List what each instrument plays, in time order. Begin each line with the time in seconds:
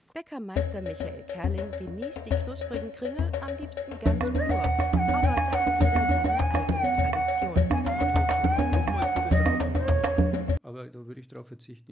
0.56 cowbell, djembe tone, djembe bass
0.86 cowbell, djembe slap
1.00 cowbell, djembe slap, djembe tone
1.29 cowbell
1.44 djembe tone, djembe bass
1.58 cowbell, djembe slap
1.73 cowbell
1.87 djembe tone
2.02 cowbell
2.16 djembe slap
2.31 cowbell, djembe tone, djembe bass
2.60 cowbell, djembe slap
2.74 cowbell, djembe slap, djembe tone
3.05 cowbell
3.19 djembe tone, djembe bass
3.33 cowbell, djembe slap
3.48 cowbell
3.62 djembe tone
3.77 cowbell
3.91 djembe slap
4.06 bombo low, cowbell, djembe slap, djembe tone, low conga, djembe bass
4.20 bansuri B4, bombo rim, high conga, djembe tone
4.35 bansuri D#5, cowbell, djembe tone
4.49 bansuri F#5, bombo rim, cowbell, djembe slap, djembe tone
4.64 bombo low, djembe slap
4.79 bombo rim, cowbell, djembe slap, djembe tone
4.93 bansuri G#5, djembe tone, low conga, djembe bass
4.99 bansuri F#5
5.08 cowbell, djembe slap, high conga, djembe tone
5.23 bansuri G#5, bombo low, cowbell, djembe tone
5.37 bombo rim, djembe tone
5.53 bansuri F#5, cowbell, djembe slap
5.67 djembe slap, djembe tone
5.80 bansuri F#5, bombo low, cowbell, djembe slap, djembe tone, low conga, djembe bass
5.95 bombo rim, djembe tone, high conga
6.09 cowbell, djembe tone
6.24 bansuri G#5, bombo rim, cowbell, djembe slap, djembe tone
6.39 bombo rim, bombo low, djembe slap
6.54 bombo rim, cowbell, djembe slap, djembe tone
6.69 bansuri F#5, djembe bass, low conga
6.83 cowbell, high conga
6.98 bombo low, cowbell, djembe tone
7.12 bansuri F#5, bombo rim, djembe slap
7.28 cowbell
7.42 djembe slap, djembe tone
7.56 bombo low, cowbell, djembe slap, low conga, djembe bass
7.70 bansuri G#5, bombo rim, high conga, djembe tone
7.85 bansuri F#5, cowbell, djembe slap, djembe tone
8.00 bombo rim, cowbell, djembe slap, djembe tone
8.14 bombo rim, bombo low, djembe slap
8.29 bombo rim, cowbell, djembe slap, djembe tone
8.31 djembe slap
8.44 bansuri G#5, djembe tone, djembe bass, low conga
8.58 cowbell, djembe slap, high conga, djembe tone
8.72 bombo low, cowbell, djembe slap, djembe tone
8.87 bansuri F#5, bombo rim, djembe slap, djembe tone
9.02 cowbell, djembe slap
9.16 djembe slap, djembe tone
9.31 bansuri D#5, bombo rim, bombo low, cowbell, djembe tone, low conga, djembe bass
9.46 bombo rim, djembe tone, high conga
9.60 cowbell, djembe slap, djembe tone
9.75 bansuri C5, bombo rim, cowbell, djembe slap, djembe tone, high conga
9.87 bansuri C#5, bombo rim, bombo low, djembe slap, high conga
10.04 bombo rim, cowbell, djembe slap, djembe tone
10.18 bombo rim, djembe slap, djembe tone, djembe bass, low conga
10.33 cowbell, djembe slap, high conga
10.48 bombo low, cowbell, high conga, djembe tone